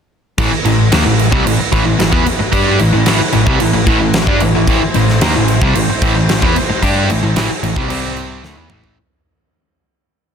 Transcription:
0.38 A1 A2 E3 A3 E4 B4, kick, crash
0.52 muted picked electric bass stroke, muted distorted electric guitar stroke
0.65 A1 A2 E3, crash
0.92 D#2 D#3 A#3, snare, crash
1.05 A1 A2 E3
1.19 crash
1.32 C2 C3 G3, kick
1.45 A1 A2 E3, crash
1.59 muted distorted electric guitar stroke, muted picked electric bass stroke
1.72 A1 A2 E3, kick, crash
1.85 A1 A2 E3
1.98 A1 A2 E3, snare, crash
2.12 E2 E3 B3, kick
2.25 muted distorted electric guitar stroke, muted picked electric bass stroke, crash
2.40 muted distorted electric guitar stroke, muted picked electric bass stroke
2.52 G2 G3 D4 G4, kick, crash
2.79 A1 A2 E3, crash
2.93 A1 A2 E3
3.05 A1 A2 E3, snare, crash
3.19 muted distorted electric guitar stroke, muted picked electric bass stroke
3.32 A1 A2 E3, crash
3.46 C2 C3 G3, kick
3.60 A1 A2 E3, crash
3.73 A1 A2 E3
3.85 A1 A2 E3, kick, crash
3.99 A1 A2 E3
4.13 snare, crash
4.26 G2 G3 D4, kick
4.40 A1 A2 E3, crash
4.55 A1 A2 E3
4.67 A1 A2 E3 C5, kick, crash
4.81 muted distorted electric guitar stroke, muted picked electric bass stroke
4.94 A1 A2 E3, crash
5.09 snare
5.21 D#2 D#3 A#3, snare, crash
5.36 A1 A2 E3
5.48 crash
5.62 C2 C3 G3, kick
5.75 A1 A2 E3, crash
5.89 muted picked electric bass stroke, muted distorted electric guitar stroke
6.02 A1 A2 E3, kick, crash
6.16 A1 A2 E3
6.29 A1 A2 E3, snare, crash
6.42 E2 E3 B3, kick
6.56 muted picked electric bass stroke, muted distorted electric guitar stroke, crash
6.70 muted distorted electric guitar stroke, muted picked electric bass stroke
6.83 G2 G3 D4 G4, kick, crash
7.09 A1 A2 E3, crash
7.22 A1 A2 E3
7.36 A1 A2 E3, snare, crash
7.49 muted distorted electric guitar stroke, muted picked electric bass stroke
7.63 A1 A2 E3, crash
7.76 C2 C3 G3, kick
7.89 C2 C3 G3 C4 G4 D5, crash
8.17 crash
8.43 D2 D3 A3 E4 B4, snare
8.56 E2 E3 B3
8.70 A1 A2 E3 A3, mid tom
8.84 floor tom

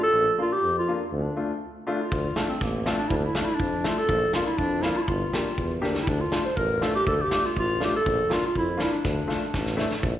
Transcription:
0.03 A4
0.13 A#1
0.38 A#3 D4 F4
0.53 G4
0.62 F2
0.79 F4
0.88 A#3 D4 F4
1.12 D2 D4
1.36 A3 D4 F4
1.87 A3 D4 F4
2.01 F4
2.12 D2, kick
2.36 A3 D4 F4, snare
2.49 C4
2.61 A1 A#3, kick, snare
2.86 A3 C4 D4 F4, snare
2.98 D4
3.09 D2 E4, kick
3.17 D4
3.25 E4
3.35 A3 D4 F4, snare
3.45 E4
3.55 D4
3.60 F2, kick
3.84 A3 D4 E4 F4, snare
3.98 A4
4.09 A#1, kick
4.33 A#3 D4 F4, snare
4.47 E4
4.58 F2 D4, kick
4.82 A#3 D4 E4 F4, snare
4.97 F4
5.02 E4
5.08 G1 F4, kick
5.33 A#3 D4 G4, snare
5.58 E2, kick
5.82 D2 A#3 D4 G4, snare
5.95 snare
6.03 E4
6.07 D2 D4, kick
6.21 F4
6.32 A3 D4 F4, snare
6.46 C5
6.56 A1 A#4, kick
6.82 A3 D4 F4 A4, snare
6.95 G4
7.06 D2 A4, kick
7.21 G4
7.31 A3 D4 F4, snare
7.46 F4
7.56 A1 F4, kick
7.80 A3 D4 F4, snare
7.85 G4
7.96 A4
8.06 A#1, kick
8.30 A#3 D4 F4, snare
8.47 F4
8.55 F2 E4, kick
8.77 A#3 D4 F4, snare
8.82 E4
8.93 D4
9.04 D2, kick, snare
9.28 A3 D4 F4, snare
9.54 A1, kick, snare
9.66 snare
9.77 A3 D4 E4, snare
9.91 snare
10.03 A#1, kick

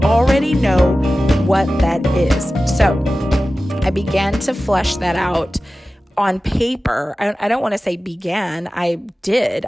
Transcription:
Already playing: D#3 G3 A#3 C4 D4 D#4 A#4
0.02 D#2 A#3 D#4 G4 D5, open hi-hat, cowbell, muted conga, low conga
0.15 muted clean electric guitar stroke
0.26 G3 C4 D4 D#4 A#4, muted clean electric guitar stroke, kick, snare, clap, closed hi-hat, cowbell, high conga
0.40 muted clean electric guitar stroke
0.52 B1, open hi-hat, high conga
0.66 muted clean electric guitar stroke
0.76 C2 G3 A#3 C4 D4 D#4 G4 A#4 D5, kick, closed hi-hat, cowbell, muted conga
0.91 muted clean electric guitar stroke
1.03 A#3 D#4 G4 D5, open hi-hat
1.17 C2 A#3 D#4 G4 D5
1.28 G2 A#3 D#4 G4 D5, kick, snare, clap, closed hi-hat, cowbell, high conga
1.42 muted clean electric guitar stroke
1.54 D#2, muted clean electric guitar stroke, open hi-hat
1.68 A#3 D#4 G4 D5
1.79 kick, closed hi-hat, cowbell, muted conga
1.93 muted clean electric guitar stroke
2.04 C2 A#3 D#4 G4 C5 D5, open hi-hat, cowbell, muted conga, low conga
2.18 muted clean electric guitar stroke
2.30 D#5, muted clean electric guitar stroke, kick, snare, clap, closed hi-hat, cowbell, high conga
2.43 muted clean electric guitar stroke
2.55 B1 F5, open hi-hat, high conga
2.68 muted clean electric guitar stroke, high conga
2.80 C2 D#3 G3 A#3 C4 D4 D#4 G4 A#4 D5, kick, closed hi-hat, cowbell, muted conga
2.94 muted clean electric guitar stroke
3.06 A#3 D#4 G4 D5, open hi-hat, cowbell
3.19 A#1 A#3 D#4 G4 D5, closed hi-hat
3.30 C2 A#3 D#4 G4 D5, kick, snare, clap, closed hi-hat, cowbell, high conga
3.44 muted clean electric guitar stroke
3.56 G2, muted clean electric guitar stroke, open hi-hat
3.70 A#3 D#4 G4 D5, closed hi-hat
3.82 D#2, kick, closed hi-hat, cowbell, muted conga
3.96 muted clean electric guitar stroke
4.07 D#2 A#3 D#4 G4 D5, open hi-hat, cowbell, muted conga, low conga
4.21 muted clean electric guitar stroke, closed hi-hat
4.32 G3 C4 D4 D#4 A#4, muted clean electric guitar stroke, kick, snare, clap, closed hi-hat, cowbell, high conga
4.46 muted clean electric guitar stroke
4.58 C2, open hi-hat, high conga
4.72 muted clean electric guitar stroke, closed hi-hat
4.82 C#2 D#3 G#3 C#4 D#4 F4 A#4, kick, closed hi-hat, cowbell
4.86 D#5
4.99 muted clean electric guitar stroke
5.09 C#4 F4 A#4 D#5, open hi-hat, cowbell
5.23 C#2 C#4 F4 A#4 D#5, closed hi-hat
5.34 F2 C#4 F4 A#4 D#5, kick, snare, clap, closed hi-hat, cowbell, high conga
5.49 muted clean electric guitar stroke
5.60 C#2, muted clean electric guitar stroke, open hi-hat
5.73 C#4 F4 A#4 D#5, closed hi-hat
5.85 C2, kick, closed hi-hat, cowbell, muted conga
5.99 muted clean electric guitar stroke
6.10 A#1 C#4 F4 A#4 D#5, open hi-hat, cowbell, muted conga, low conga
6.24 muted clean electric guitar stroke, closed hi-hat
6.36 muted clean electric guitar stroke, kick, snare, clap, closed hi-hat, cowbell, high conga
6.49 muted clean electric guitar stroke
6.61 C2, open hi-hat, high conga
6.75 muted clean electric guitar stroke, closed hi-hat

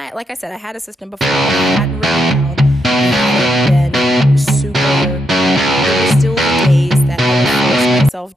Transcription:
1.23 C#2
1.50 F#2
1.77 C#2
2.03 E2
2.31 C#2
2.59 C#2
2.85 B2
3.13 C#2
3.40 B2
3.67 C#2
3.94 B2
4.21 C#2
4.48 C#2
4.76 C#2
5.03 C#2
5.30 F#2
5.56 C#2
5.83 F#2
6.11 C#2
6.37 E2
6.65 C#2
6.92 C#2
7.20 B2
7.47 C#2
7.74 B2
8.01 C#2

